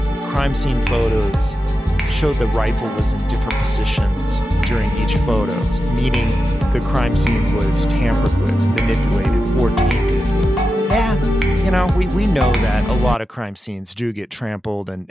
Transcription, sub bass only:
0, 0, Header, 1, 2, 480
1, 0, Start_track
1, 0, Tempo, 659341
1, 973, Time_signature, 4, 2, 24, 8
1, 9567, End_track
2, 0, Start_track
2, 0, Title_t, "Sub bass"
2, 0, Program_c, 0, 38
2, 0, Note_on_c, 0, 31, 77
2, 100, Note_off_c, 0, 31, 0
2, 254, Note_on_c, 0, 29, 100
2, 632, Note_on_c, 0, 31, 86
2, 643, Note_off_c, 0, 29, 0
2, 935, Note_off_c, 0, 31, 0
2, 975, Note_on_c, 0, 31, 101
2, 1301, Note_off_c, 0, 31, 0
2, 1351, Note_on_c, 0, 31, 97
2, 1655, Note_off_c, 0, 31, 0
2, 1691, Note_on_c, 0, 31, 82
2, 2019, Note_off_c, 0, 31, 0
2, 2174, Note_on_c, 0, 31, 95
2, 2501, Note_off_c, 0, 31, 0
2, 2552, Note_on_c, 0, 31, 89
2, 2855, Note_off_c, 0, 31, 0
2, 2893, Note_on_c, 0, 31, 93
2, 3220, Note_off_c, 0, 31, 0
2, 3273, Note_on_c, 0, 31, 95
2, 3575, Note_off_c, 0, 31, 0
2, 3611, Note_on_c, 0, 31, 83
2, 3939, Note_off_c, 0, 31, 0
2, 4093, Note_on_c, 0, 29, 91
2, 4472, Note_on_c, 0, 31, 90
2, 4483, Note_off_c, 0, 29, 0
2, 4775, Note_off_c, 0, 31, 0
2, 4814, Note_on_c, 0, 31, 98
2, 5140, Note_off_c, 0, 31, 0
2, 5191, Note_on_c, 0, 31, 98
2, 5495, Note_off_c, 0, 31, 0
2, 5531, Note_on_c, 0, 31, 85
2, 6014, Note_on_c, 0, 43, 87
2, 6025, Note_off_c, 0, 31, 0
2, 6341, Note_off_c, 0, 43, 0
2, 6392, Note_on_c, 0, 31, 89
2, 6695, Note_off_c, 0, 31, 0
2, 6735, Note_on_c, 0, 31, 100
2, 7061, Note_off_c, 0, 31, 0
2, 7113, Note_on_c, 0, 31, 94
2, 7415, Note_off_c, 0, 31, 0
2, 7450, Note_on_c, 0, 31, 82
2, 7779, Note_off_c, 0, 31, 0
2, 7935, Note_on_c, 0, 29, 95
2, 8313, Note_on_c, 0, 31, 94
2, 8324, Note_off_c, 0, 29, 0
2, 8616, Note_off_c, 0, 31, 0
2, 8654, Note_on_c, 0, 31, 98
2, 8981, Note_off_c, 0, 31, 0
2, 9033, Note_on_c, 0, 31, 103
2, 9336, Note_off_c, 0, 31, 0
2, 9375, Note_on_c, 0, 31, 84
2, 9567, Note_off_c, 0, 31, 0
2, 9567, End_track
0, 0, End_of_file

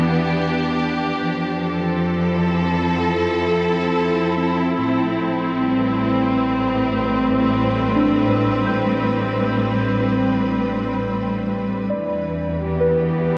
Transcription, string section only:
0, 0, Header, 1, 2, 480
1, 0, Start_track
1, 0, Key_signature, 0, "minor"
1, 0, Tempo, 895522
1, 658, Time_signature, 4, 2, 24, 8
1, 7167, End_track
2, 0, Start_track
2, 0, Title_t, "String section"
2, 0, Program_c, 0, 48
2, 0, Note_on_c, 0, 52, 76
2, 0, Note_on_c, 0, 59, 77
2, 0, Note_on_c, 0, 62, 61
2, 0, Note_on_c, 0, 67, 69
2, 654, Note_off_c, 0, 59, 0
2, 657, Note_on_c, 0, 53, 71
2, 662, Note_off_c, 0, 52, 0
2, 860, Note_on_c, 0, 69, 78
2, 985, Note_on_c, 0, 60, 79
2, 1181, Note_on_c, 0, 64, 67
2, 1419, Note_off_c, 0, 67, 0
2, 1422, Note_off_c, 0, 62, 0
2, 2575, Note_on_c, 0, 45, 77
2, 2578, Note_off_c, 0, 53, 0
2, 2989, Note_on_c, 0, 55, 73
2, 3091, Note_on_c, 0, 71, 66
2, 3269, Note_off_c, 0, 69, 0
2, 4114, Note_off_c, 0, 64, 0
2, 6416, Note_off_c, 0, 45, 0
2, 6416, Note_off_c, 0, 60, 0
2, 6419, Note_on_c, 0, 52, 77
2, 6423, Note_off_c, 0, 55, 0
2, 6746, Note_on_c, 0, 67, 83
2, 6824, Note_on_c, 0, 59, 77
2, 7130, Note_on_c, 0, 62, 83
2, 7167, Note_off_c, 0, 52, 0
2, 7167, Note_off_c, 0, 59, 0
2, 7167, Note_off_c, 0, 62, 0
2, 7167, Note_off_c, 0, 67, 0
2, 7167, Note_off_c, 0, 71, 0
2, 7167, End_track
0, 0, End_of_file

